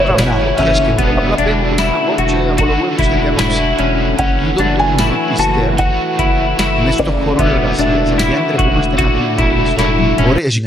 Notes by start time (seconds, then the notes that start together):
Already playing: F#1 C#3 E3 A3 C#4 E4 F#4 C#5
0.00 C#5
0.17 F#1 C#3 E3 E4, snare, closed hi-hat, tambourine
0.21 A3 C#4
0.58 F#1 C#4 E5, kick, closed hi-hat
0.96 E1 D3 E3 A3 B3 E4, kick, closed hi-hat
1.02 D4 F#4
1.38 E1 D4, closed hi-hat
1.78 E4, snare, closed hi-hat, tambourine
2.18 E1 F#4, closed hi-hat
2.57 E3 A3 D4 F#4, kick, closed hi-hat
2.63 F#4
2.99 E1 E4, kick, closed hi-hat
3.37 E1 E3 A3 E4, snare, closed hi-hat, tambourine
3.41 D4 F#4
3.79 E1 C#4, closed hi-hat
4.16 F#1 E3 F#3 A3 C#4 F#5, kick, closed hi-hat
4.21 E4 F#4
4.25 C#5
4.58 F#1 D4, closed hi-hat
4.79 G#5
4.98 E4, snare, closed hi-hat, tambourine
5.38 F#1 F#4 A5, closed hi-hat
5.77 A3 E4 F#4 F#5, kick, closed hi-hat
5.81 F#4 C#5
6.19 F#1 E4, kick, closed hi-hat
6.57 F#1 A3 E4, snare, closed hi-hat, tambourine
6.62 F#4
6.98 F#1 C#3 D5, kick, closed hi-hat
7.37 E1 D3 E3 A3 B3 E5, kick, closed hi-hat
7.42 E4 F#4 D5
7.78 E1 D4 E5, closed hi-hat
8.18 E4, snare, closed hi-hat, tambourine
8.58 E1 F#4, kick, closed hi-hat
8.97 A3 E4 F#4, kick, closed hi-hat
9.01 F#4 D5
9.38 E1 E4, kick, closed hi-hat
9.77 E1 A3 E4 F#4, snare, closed hi-hat
9.98 high tom
10.18 E1 C#4, closed hi-hat, mid tom